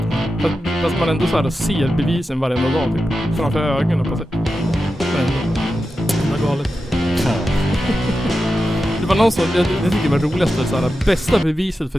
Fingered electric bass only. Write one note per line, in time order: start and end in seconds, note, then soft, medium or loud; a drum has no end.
0.00 0.11 A1 medium
0.12 0.24 A1 loud
0.25 0.38 A1 medium
0.40 0.52 G1 medium
0.54 muted fingered electric bass stroke soft
0.66 0.91 F2 medium
0.94 1.06 C2 medium
1.08 1.19 A1 medium
1.20 1.33 A1 medium
1.33 1.46 A1 medium
1.47 muted fingered electric bass stroke soft
1.60 1.73 A1 medium
1.73 1.87 A1 medium
1.88 2.01 A1 medium
2.02 2.14 A1 medium
2.16 muted fingered electric bass stroke soft
2.56 2.82 F2 medium
2.84 2.97 A1 medium
2.97 3.10 A1 medium
3.11 3.23 A1 medium
3.24 3.37 A1 medium
3.37 3.50 A1 medium
3.51 3.77 A1 medium
3.79 4.04 A1 medium
4.06 4.19 A1 medium
4.20 muted fingered electric bass stroke soft
4.34 4.46 A1 medium
4.46 4.59 A1 medium
4.61 4.73 A1 medium
4.74 4.87 G1 medium
4.88 muted fingered electric bass stroke soft
5.02 5.27 F2 loud
5.28 5.41 C2 medium
5.44 5.55 A1 medium
5.56 5.69 A1 medium
5.69 5.82 A1 medium
5.84 muted fingered electric bass stroke soft
5.98 6.10 A1 medium
6.11 6.24 A1 medium
6.25 6.37 A1 medium
6.38 6.51 A1 medium
6.51 muted fingered electric bass stroke soft
6.93 7.18 F2 medium
7.19 7.32 A1 medium
7.33 7.46 A1 medium
7.48 7.73 G1 medium
7.75 8.25 B1 loud
8.28 8.79 A1 loud
8.84 8.96 A1 loud
8.97 9.09 A1 medium
9.11 9.23 G1 medium
9.24 muted fingered electric bass stroke soft
9.37 9.63 F2 loud
9.66 9.78 C2 medium
9.79 9.91 A1 medium
9.92 10.05 A1 medium
10.05 10.18 A1 medium
10.19 muted fingered electric bass stroke soft
10.32 10.45 A1 medium
10.47 10.60 A1 medium
10.61 10.74 A1 medium
10.75 10.87 A1 medium
10.89 muted fingered electric bass stroke soft
11.29 11.43 F2 medium